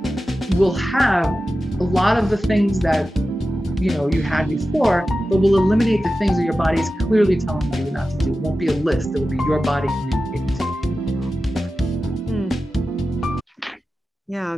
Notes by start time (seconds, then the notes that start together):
Already playing: F3 G3 A3 C4 D4 E4 A4 G5
0.04 D2, snare
0.17 snare
0.28 C2, snare
0.41 muted fretless electric bass stroke, snare
0.51 F1 F3 G3 A3 C4 E4 G5, kick, crash
0.65 closed hi-hat
0.75 F1, closed hi-hat
0.99 F1 G5, snare, closed hi-hat
1.24 F1 G3 A3 C4 G4 A5, kick, closed hi-hat
1.37 G3 A3 C4 D4
1.47 F1, closed hi-hat
1.61 snare, closed hi-hat
1.71 F1, closed hi-hat
1.95 A1, snare, closed hi-hat
2.19 E1, open hi-hat
2.33 closed hi-hat
2.43 A1 G3 A3 C4 E4, kick, closed hi-hat
2.57 closed hi-hat
2.68 E1, closed hi-hat
2.81 kick, closed hi-hat
2.92 F2, snare, closed hi-hat
3.05 muted fretless electric bass stroke, snare, closed hi-hat
3.16 C2 G3 A3 C4 D4, kick, closed hi-hat
3.28 G3 A3 C4 E4
3.40 E1, closed hi-hat
3.64 F1, closed hi-hat
3.77 muted fretless electric bass stroke, kick, closed hi-hat
3.88 F2, snare, closed hi-hat
4.02 closed hi-hat
4.12 F1 F3 A3 A#3 D4 A#5, kick, snare, crash
4.36 F1
4.49 closed hi-hat
4.60 F1, closed hi-hat
4.74 snare
4.84 F1 A5, snare, closed hi-hat
5.07 F1 F3 A3 A#3 C4 A#5, kick, closed hi-hat
5.20 F3 A3 A#3 D4
5.32 F1, closed hi-hat
5.45 snare, closed hi-hat
5.56 F1 A#5, closed hi-hat
5.80 C2, snare, closed hi-hat
6.03 F1 A5, open hi-hat
6.17 closed hi-hat
6.27 A#1 F3 A3 A#3 C4 G5, kick, closed hi-hat
6.41 closed hi-hat
6.52 F1, closed hi-hat
6.65 kick, closed hi-hat
6.76 F2 A#5, snare, closed hi-hat
6.89 muted fretless electric bass stroke, closed hi-hat
6.99 D2 F3 A3 A#3 E4, kick, closed hi-hat
7.11 F3 A3 A#3 F4
7.24 F1, closed hi-hat
7.47 F1 A5, closed hi-hat
7.61 kick, snare, closed hi-hat
7.71 F2 F5, snare, closed hi-hat
7.85 snare, closed hi-hat
7.96 F1 D5, snare, open hi-hat
8.10 closed hi-hat
8.19 F1 F3 G3 C4 E4 G4 E5, kick, closed hi-hat
8.34 closed hi-hat
8.45 F1, closed hi-hat
8.68 F1, snare, closed hi-hat
8.92 F1 F3 G3 C4 E4, kick, closed hi-hat
9.04 F3 G3 C4 G4
9.16 F1, closed hi-hat
9.29 closed hi-hat
9.39 F1 C6, closed hi-hat
9.64 G1, snare, closed hi-hat
9.87 C2 A#5, snare, open hi-hat
10.01 closed hi-hat
10.11 F1 F3 G3 C4 E4 A5, kick, closed hi-hat
10.25 closed hi-hat
10.34 C2, closed hi-hat
10.48 kick, snare, closed hi-hat
10.58 F2 C6, snare, closed hi-hat
10.72 muted fretless electric bass stroke, closed hi-hat
10.83 A1 F3 G3 C4 F4, kick, closed hi-hat
10.97 F3 G3 C4 E4
11.07 C2, closed hi-hat
11.21 snare
11.31 F1, closed hi-hat
11.44 kick, snare, closed hi-hat
11.55 F2 D5, snare, closed hi-hat
11.69 closed hi-hat
11.78 F1 F3 A3 B3 D4 E4 B4, kick, open hi-hat
11.93 closed hi-hat
12.03 F1, closed hi-hat
12.16 closed hi-hat
12.26 F1, closed hi-hat
12.50 F1, snare, closed hi-hat
12.74 F1 F3 A3 B3 E4, kick, closed hi-hat
12.87 F3 A3 B3 F4
12.98 F1, closed hi-hat
13.12 closed hi-hat
13.22 F1 D6, closed hi-hat
13.37 snare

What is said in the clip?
will have a lot of the things that you know you had before, but will eliminate the things that your body is clearly telling you not to do. It won't be a list, it will be your body communicating to you. Hmm. Yeah,